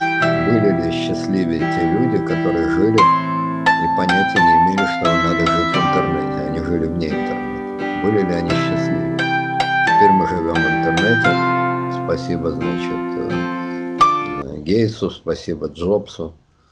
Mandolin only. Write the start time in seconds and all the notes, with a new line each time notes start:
Already playing: G5
0.22 E5
2.98 C6
3.66 A5
4.09 G5
4.36 A5
4.78 F5
5.05 E5
5.46 E5
5.74 D5
8.50 E5
9.19 G5
9.60 G5
9.87 A5
10.55 G5
10.97 G5
11.24 F5
14.01 D6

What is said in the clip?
были ли счастливее те люди, которые жили и понятия не имели, что надо жить в интернете. Они жили вне интернета. Были ли они счастливее? Теперь мы живем в интернете. Спасибо, значит, э, Гейтсу, спасибо Джобсу.